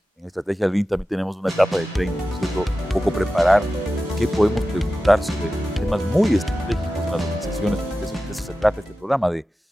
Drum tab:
HH |----------------|xxxx-xxxxxxx-xxx|xxxx-xxxxxxx-xxx|xxxx-xxxxxxx-xxx|
SD |------------o-o-|----o-------o---|----o-------o---|----o-------o---|
BD |----------------|o-----o-o-------|------o-o-o-----|o-----o-o-------|

HH |xxxx-xxxxxxx-xxx|
SD |----o-------o---|
BD |------o-o-----o-|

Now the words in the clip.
en Estrategia Alvin también tenemos una etapa de training, ¿no es cierto? Un poco preparar qué podemos preguntar sobre temas muy estratégicos en las organizaciones, porque eso, de eso se trata este programa, de,